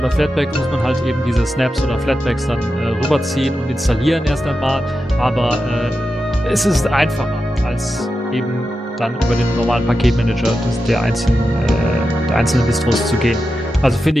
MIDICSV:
0, 0, Header, 1, 6, 480
1, 0, Start_track
1, 0, Tempo, 825309
1, 1037, Time_signature, 6, 3, 24, 8
1, 8209, End_track
2, 0, Start_track
2, 0, Title_t, "Alto saxophone"
2, 0, Program_c, 0, 65
2, 0, Note_on_c, 0, 75, 87
2, 92, Note_on_c, 0, 73, 77
2, 100, Note_off_c, 0, 75, 0
2, 323, Note_off_c, 0, 73, 0
2, 329, Note_on_c, 0, 72, 87
2, 808, Note_on_c, 0, 70, 66
2, 817, Note_off_c, 0, 72, 0
2, 1038, Note_on_c, 0, 68, 64
2, 1047, Note_off_c, 0, 70, 0
2, 2241, Note_off_c, 0, 68, 0
2, 2487, Note_on_c, 0, 75, 90
2, 2942, Note_off_c, 0, 75, 0
2, 2973, Note_on_c, 0, 73, 79
2, 3213, Note_on_c, 0, 75, 97
2, 3221, Note_off_c, 0, 73, 0
2, 4887, Note_off_c, 0, 75, 0
2, 8209, End_track
3, 0, Start_track
3, 0, Title_t, "Upright piano"
3, 0, Program_c, 1, 0
3, 0, Control_c, 1, 64, 127
3, 0, Note_on_c, 1, 49, 47
3, 0, Note_on_c, 1, 61, 60
3, 0, Note_on_c, 1, 65, 56
3, 0, Note_on_c, 1, 68, 53
3, 0, Note_on_c, 1, 72, 65
3, 139, Note_off_c, 1, 61, 0
3, 142, Note_off_c, 1, 65, 0
3, 144, Note_off_c, 1, 68, 0
3, 167, Note_off_c, 1, 72, 0
3, 289, Note_off_c, 1, 49, 0
3, 298, Note_on_c, 1, 63, 51
3, 303, Note_on_c, 1, 65, 47
3, 307, Note_on_c, 1, 69, 41
3, 315, Note_on_c, 1, 70, 47
3, 320, Control_c, 1, 64, 0
3, 351, Note_on_c, 1, 72, 58
3, 352, Note_off_c, 1, 70, 0
3, 425, Control_c, 1, 64, 127
3, 861, Note_off_c, 1, 63, 0
3, 863, Note_off_c, 1, 65, 0
3, 866, Note_off_c, 1, 69, 0
3, 887, Note_off_c, 1, 72, 0
3, 1022, Note_on_c, 1, 61, 60
3, 1030, Note_on_c, 1, 68, 60
3, 1032, Note_on_c, 1, 49, 45
3, 1034, Note_on_c, 1, 70, 56
3, 1039, Note_on_c, 1, 72, 70
3, 1044, Control_c, 1, 64, 0
3, 1132, Control_c, 1, 64, 127
3, 1584, Note_off_c, 1, 61, 0
3, 1588, Note_off_c, 1, 68, 0
3, 1590, Note_off_c, 1, 70, 0
3, 1593, Note_off_c, 1, 72, 0
3, 1734, Note_off_c, 1, 49, 0
3, 1750, Note_on_c, 1, 61, 59
3, 1757, Note_on_c, 1, 68, 58
3, 1764, Note_on_c, 1, 70, 54
3, 1767, Note_on_c, 1, 75, 65
3, 2309, Note_off_c, 1, 61, 0
3, 2312, Note_off_c, 1, 68, 0
3, 2316, Note_off_c, 1, 70, 0
3, 2317, Note_off_c, 1, 75, 0
3, 2475, Note_on_c, 1, 63, 67
3, 2481, Note_on_c, 1, 66, 59
3, 2488, Control_c, 1, 64, 0
3, 2488, Note_on_c, 1, 68, 44
3, 2494, Note_on_c, 1, 73, 69
3, 2522, Note_off_c, 1, 68, 0
3, 2526, Note_on_c, 1, 69, 60
3, 2591, Control_c, 1, 64, 127
3, 3031, Note_off_c, 1, 63, 0
3, 3035, Note_off_c, 1, 66, 0
3, 3041, Note_off_c, 1, 73, 0
3, 3057, Note_off_c, 1, 69, 0
3, 3198, Note_on_c, 1, 63, 58
3, 3205, Note_on_c, 1, 66, 48
3, 3213, Note_on_c, 1, 68, 39
3, 3216, Note_on_c, 1, 72, 50
3, 3245, Note_off_c, 1, 68, 0
3, 3248, Note_on_c, 1, 69, 49
3, 3753, Note_off_c, 1, 63, 0
3, 3757, Note_off_c, 1, 66, 0
3, 3762, Note_off_c, 1, 72, 0
3, 3778, Note_off_c, 1, 69, 0
3, 3914, Note_on_c, 1, 61, 72
3, 3921, Note_on_c, 1, 65, 74
3, 3923, Note_on_c, 1, 44, 66
3, 3929, Note_on_c, 1, 68, 65
3, 3931, Control_c, 1, 64, 0
3, 3936, Note_on_c, 1, 72, 76
3, 3967, Note_off_c, 1, 72, 0
3, 3968, Note_on_c, 1, 73, 86
3, 4030, Control_c, 1, 64, 127
3, 4471, Note_off_c, 1, 61, 0
3, 4474, Note_off_c, 1, 65, 0
3, 4478, Note_off_c, 1, 68, 0
3, 4498, Note_off_c, 1, 73, 0
3, 4620, Note_off_c, 1, 44, 0
3, 4634, Note_on_c, 1, 60, 57
3, 4642, Note_on_c, 1, 66, 56
3, 4647, Note_on_c, 1, 44, 61
3, 4647, Note_on_c, 1, 68, 55
3, 4651, Note_on_c, 1, 70, 69
3, 4652, Control_c, 1, 64, 0
3, 4742, Control_c, 1, 64, 127
3, 5190, Note_off_c, 1, 60, 0
3, 5194, Note_off_c, 1, 66, 0
3, 5197, Note_off_c, 1, 68, 0
3, 5199, Note_off_c, 1, 70, 0
3, 5340, Note_off_c, 1, 44, 0
3, 5348, Note_on_c, 1, 58, 91
3, 5353, Note_on_c, 1, 60, 68
3, 5356, Note_on_c, 1, 46, 78
3, 5363, Note_on_c, 1, 65, 84
3, 5367, Note_on_c, 1, 70, 96
3, 5369, Control_c, 1, 64, 0
3, 5392, Note_on_c, 1, 61, 85
3, 5394, Note_off_c, 1, 60, 0
3, 5485, Control_c, 1, 64, 127
3, 5906, Note_off_c, 1, 58, 0
3, 5913, Note_off_c, 1, 65, 0
3, 5916, Note_off_c, 1, 70, 0
3, 5928, Note_off_c, 1, 61, 0
3, 6054, Note_off_c, 1, 46, 0
3, 6069, Note_on_c, 1, 58, 54
3, 6075, Note_on_c, 1, 61, 54
3, 6081, Note_on_c, 1, 65, 55
3, 6088, Note_on_c, 1, 68, 63
3, 6625, Note_off_c, 1, 58, 0
3, 6629, Note_off_c, 1, 61, 0
3, 6632, Note_off_c, 1, 65, 0
3, 6635, Note_off_c, 1, 68, 0
3, 6787, Note_on_c, 1, 58, 77
3, 6796, Note_on_c, 1, 63, 76
3, 6798, Note_on_c, 1, 51, 63
3, 6800, Note_on_c, 1, 66, 71
3, 6805, Note_on_c, 1, 70, 85
3, 6806, Control_c, 1, 64, 0
3, 6892, Control_c, 1, 64, 127
3, 7343, Note_off_c, 1, 58, 0
3, 7347, Note_off_c, 1, 63, 0
3, 7350, Note_off_c, 1, 66, 0
3, 7352, Note_off_c, 1, 70, 0
3, 7492, Note_off_c, 1, 51, 0
3, 7506, Note_on_c, 1, 58, 72
3, 7511, Note_on_c, 1, 63, 74
3, 7518, Note_on_c, 1, 66, 68
3, 7526, Note_on_c, 1, 67, 72
3, 7558, Note_off_c, 1, 67, 0
3, 7560, Note_on_c, 1, 68, 82
3, 8062, Note_off_c, 1, 58, 0
3, 8064, Note_off_c, 1, 63, 0
3, 8068, Note_off_c, 1, 66, 0
3, 8088, Note_off_c, 1, 68, 0
3, 8209, End_track
4, 0, Start_track
4, 0, Title_t, "Tonewheel organ"
4, 0, Program_c, 2, 16
4, 0, Note_on_c, 2, 56, 50
4, 0, Note_on_c, 2, 61, 48
4, 0, Note_on_c, 2, 65, 48
4, 0, Note_on_c, 2, 68, 53
4, 310, Note_off_c, 2, 65, 0
4, 312, Note_off_c, 2, 61, 0
4, 313, Note_off_c, 2, 68, 0
4, 314, Note_on_c, 2, 60, 48
4, 315, Note_off_c, 2, 56, 0
4, 317, Note_on_c, 2, 65, 44
4, 318, Note_on_c, 2, 72, 55
4, 319, Note_on_c, 2, 63, 42
4, 1028, Note_off_c, 2, 72, 0
4, 1033, Note_on_c, 2, 68, 50
4, 1034, Note_on_c, 2, 61, 47
4, 1035, Note_on_c, 2, 72, 64
4, 1036, Note_on_c, 2, 58, 51
4, 1037, Note_off_c, 2, 60, 0
4, 1039, Note_off_c, 2, 65, 0
4, 1040, Note_off_c, 2, 63, 0
4, 2456, Note_off_c, 2, 68, 0
4, 2457, Note_off_c, 2, 61, 0
4, 2457, Note_off_c, 2, 72, 0
4, 2458, Note_off_c, 2, 58, 0
4, 2486, Note_on_c, 2, 66, 51
4, 2489, Note_on_c, 2, 63, 52
4, 2491, Note_on_c, 2, 57, 52
4, 2492, Note_on_c, 2, 61, 58
4, 3902, Note_off_c, 2, 66, 0
4, 3904, Note_off_c, 2, 57, 0
4, 3904, Note_off_c, 2, 63, 0
4, 3905, Note_off_c, 2, 61, 0
4, 3921, Note_on_c, 2, 73, 75
4, 3924, Note_on_c, 2, 56, 66
4, 3924, Note_on_c, 2, 61, 61
4, 3928, Note_on_c, 2, 64, 46
4, 3963, Note_off_c, 2, 64, 0
4, 3963, Note_on_c, 2, 65, 61
4, 4640, Note_off_c, 2, 56, 0
4, 4642, Note_off_c, 2, 73, 0
4, 4643, Note_off_c, 2, 61, 0
4, 4645, Note_on_c, 2, 66, 58
4, 4647, Note_on_c, 2, 56, 60
4, 4649, Note_on_c, 2, 70, 59
4, 4652, Note_on_c, 2, 60, 50
4, 4663, Note_off_c, 2, 65, 0
4, 5359, Note_on_c, 2, 53, 49
4, 5363, Note_off_c, 2, 66, 0
4, 5364, Note_off_c, 2, 56, 0
4, 5365, Note_off_c, 2, 70, 0
4, 5366, Note_off_c, 2, 60, 0
4, 5370, Note_on_c, 2, 58, 50
4, 5370, Note_on_c, 2, 61, 57
4, 6096, Note_on_c, 2, 68, 72
4, 6200, Note_off_c, 2, 68, 0
4, 6333, Note_on_c, 2, 70, 80
4, 6549, Note_off_c, 2, 70, 0
4, 6556, Note_off_c, 2, 53, 0
4, 6558, Note_off_c, 2, 58, 0
4, 6561, Note_off_c, 2, 61, 0
4, 6563, Note_on_c, 2, 53, 46
4, 6565, Note_on_c, 2, 58, 49
4, 6568, Note_on_c, 2, 61, 55
4, 6575, Note_on_c, 2, 70, 88
4, 6777, Note_off_c, 2, 53, 0
4, 6778, Note_off_c, 2, 58, 0
4, 6780, Note_off_c, 2, 61, 0
4, 6795, Note_on_c, 2, 54, 54
4, 6800, Note_off_c, 2, 70, 0
4, 6800, Note_on_c, 2, 58, 51
4, 6803, Note_on_c, 2, 66, 72
4, 6804, Note_on_c, 2, 73, 93
4, 6806, Note_on_c, 2, 63, 63
4, 6807, Note_on_c, 2, 70, 72
4, 7491, Note_off_c, 2, 54, 0
4, 7493, Note_off_c, 2, 58, 0
4, 7496, Note_off_c, 2, 63, 0
4, 7758, Note_on_c, 2, 54, 52
4, 7763, Note_on_c, 2, 58, 49
4, 7763, Note_on_c, 2, 63, 53
4, 7972, Note_off_c, 2, 54, 0
4, 7973, Note_off_c, 2, 66, 0
4, 7974, Note_off_c, 2, 73, 0
4, 7975, Note_off_c, 2, 58, 0
4, 7975, Note_off_c, 2, 63, 0
4, 7975, Note_off_c, 2, 70, 0
4, 8209, End_track
5, 0, Start_track
5, 0, Title_t, "Fingered electric bass"
5, 0, Program_c, 3, 33
5, 67, Note_on_c, 3, 41, 63
5, 291, Note_off_c, 3, 41, 0
5, 310, Note_on_c, 3, 29, 74
5, 771, Note_off_c, 3, 29, 0
5, 1034, Note_on_c, 3, 37, 84
5, 1494, Note_off_c, 3, 37, 0
5, 1515, Note_on_c, 3, 41, 64
5, 2456, Note_off_c, 3, 41, 0
5, 2482, Note_on_c, 3, 30, 89
5, 2939, Note_off_c, 3, 30, 0
5, 2963, Note_on_c, 3, 33, 69
5, 3900, Note_off_c, 3, 33, 0
5, 3924, Note_on_c, 3, 32, 89
5, 4380, Note_off_c, 3, 32, 0
5, 4404, Note_on_c, 3, 34, 60
5, 4624, Note_off_c, 3, 34, 0
5, 5360, Note_on_c, 3, 34, 96
5, 6535, Note_off_c, 3, 34, 0
5, 6557, Note_on_c, 3, 37, 86
5, 6778, Note_off_c, 3, 37, 0
5, 6795, Note_on_c, 3, 39, 106
5, 7969, Note_off_c, 3, 39, 0
5, 7992, Note_on_c, 3, 30, 85
5, 8209, Note_off_c, 3, 30, 0
5, 8209, End_track
6, 0, Start_track
6, 0, Title_t, "Drums"
6, 62, Note_on_c, 9, 42, 41
6, 68, Note_on_c, 9, 36, 66
6, 120, Note_off_c, 9, 42, 0
6, 126, Note_off_c, 9, 36, 0
6, 309, Note_on_c, 9, 42, 75
6, 322, Note_on_c, 9, 37, 94
6, 367, Note_off_c, 9, 42, 0
6, 380, Note_off_c, 9, 37, 0
6, 548, Note_on_c, 9, 42, 38
6, 606, Note_off_c, 9, 42, 0
6, 794, Note_on_c, 9, 36, 80
6, 796, Note_on_c, 9, 42, 44
6, 852, Note_off_c, 9, 36, 0
6, 854, Note_off_c, 9, 42, 0
6, 1035, Note_on_c, 9, 36, 101
6, 1035, Note_on_c, 9, 42, 78
6, 1093, Note_off_c, 9, 42, 0
6, 1094, Note_off_c, 9, 36, 0
6, 1279, Note_on_c, 9, 42, 40
6, 1338, Note_off_c, 9, 42, 0
6, 1519, Note_on_c, 9, 42, 40
6, 1577, Note_off_c, 9, 42, 0
6, 1759, Note_on_c, 9, 42, 72
6, 1773, Note_on_c, 9, 37, 96
6, 1818, Note_off_c, 9, 42, 0
6, 1831, Note_off_c, 9, 37, 0
6, 1998, Note_on_c, 9, 42, 40
6, 2056, Note_off_c, 9, 42, 0
6, 2241, Note_on_c, 9, 36, 74
6, 2241, Note_on_c, 9, 42, 45
6, 2299, Note_off_c, 9, 36, 0
6, 2299, Note_off_c, 9, 42, 0
6, 2481, Note_on_c, 9, 42, 72
6, 2482, Note_on_c, 9, 36, 96
6, 2539, Note_off_c, 9, 42, 0
6, 2540, Note_off_c, 9, 36, 0
6, 2727, Note_on_c, 9, 42, 41
6, 2785, Note_off_c, 9, 42, 0
6, 2964, Note_on_c, 9, 36, 69
6, 2964, Note_on_c, 9, 42, 38
6, 3022, Note_off_c, 9, 36, 0
6, 3023, Note_off_c, 9, 42, 0
6, 3203, Note_on_c, 9, 42, 69
6, 3216, Note_on_c, 9, 37, 99
6, 3261, Note_off_c, 9, 42, 0
6, 3274, Note_off_c, 9, 37, 0
6, 3441, Note_on_c, 9, 42, 41
6, 3499, Note_off_c, 9, 42, 0
6, 3685, Note_on_c, 9, 36, 69
6, 3685, Note_on_c, 9, 42, 45
6, 3743, Note_off_c, 9, 36, 0
6, 3743, Note_off_c, 9, 42, 0
6, 3925, Note_on_c, 9, 36, 96
6, 3925, Note_on_c, 9, 42, 68
6, 3983, Note_off_c, 9, 36, 0
6, 3983, Note_off_c, 9, 42, 0
6, 4164, Note_on_c, 9, 42, 38
6, 4222, Note_off_c, 9, 42, 0
6, 4405, Note_on_c, 9, 36, 68
6, 4406, Note_on_c, 9, 42, 45
6, 4463, Note_off_c, 9, 36, 0
6, 4464, Note_off_c, 9, 42, 0
6, 5359, Note_on_c, 9, 49, 95
6, 5361, Note_on_c, 9, 36, 99
6, 5362, Note_on_c, 9, 54, 53
6, 5417, Note_off_c, 9, 49, 0
6, 5419, Note_off_c, 9, 36, 0
6, 5420, Note_off_c, 9, 54, 0
6, 5600, Note_on_c, 9, 51, 38
6, 5658, Note_off_c, 9, 51, 0
6, 5839, Note_on_c, 9, 36, 86
6, 5840, Note_on_c, 9, 51, 45
6, 5842, Note_on_c, 9, 54, 49
6, 5897, Note_off_c, 9, 36, 0
6, 5898, Note_off_c, 9, 51, 0
6, 5900, Note_off_c, 9, 54, 0
6, 6077, Note_on_c, 9, 51, 83
6, 6079, Note_on_c, 9, 54, 83
6, 6090, Note_on_c, 9, 38, 120
6, 6135, Note_off_c, 9, 51, 0
6, 6137, Note_off_c, 9, 54, 0
6, 6148, Note_off_c, 9, 38, 0
6, 6316, Note_on_c, 9, 51, 36
6, 6322, Note_on_c, 9, 54, 57
6, 6374, Note_off_c, 9, 51, 0
6, 6380, Note_off_c, 9, 54, 0
6, 6557, Note_on_c, 9, 36, 95
6, 6560, Note_on_c, 9, 51, 44
6, 6615, Note_off_c, 9, 36, 0
6, 6618, Note_off_c, 9, 51, 0
6, 6795, Note_on_c, 9, 54, 48
6, 6796, Note_on_c, 9, 51, 81
6, 6797, Note_on_c, 9, 36, 116
6, 6853, Note_off_c, 9, 54, 0
6, 6854, Note_off_c, 9, 51, 0
6, 6855, Note_off_c, 9, 36, 0
6, 7038, Note_on_c, 9, 51, 43
6, 7096, Note_off_c, 9, 51, 0
6, 7272, Note_on_c, 9, 51, 40
6, 7278, Note_on_c, 9, 54, 52
6, 7330, Note_off_c, 9, 51, 0
6, 7336, Note_off_c, 9, 54, 0
6, 7512, Note_on_c, 9, 51, 82
6, 7512, Note_on_c, 9, 54, 73
6, 7526, Note_on_c, 9, 38, 107
6, 7570, Note_off_c, 9, 54, 0
6, 7571, Note_off_c, 9, 51, 0
6, 7584, Note_off_c, 9, 38, 0
6, 7754, Note_on_c, 9, 51, 44
6, 7758, Note_on_c, 9, 54, 55
6, 7812, Note_off_c, 9, 51, 0
6, 7816, Note_off_c, 9, 54, 0
6, 7994, Note_on_c, 9, 36, 93
6, 7996, Note_on_c, 9, 51, 47
6, 8052, Note_off_c, 9, 36, 0
6, 8055, Note_off_c, 9, 51, 0
6, 8209, End_track
0, 0, End_of_file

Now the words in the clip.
bei Flatpaks muss man halt eben diese Snaps oder Flatpaks dann äh, rüberziehen und installieren erst einmal, aber äh, es ist einfacher als eben dann über den normalen Paketmanager des, der einzelnen, äh, der einzelnen Distros zu gehen. Okay. Also finde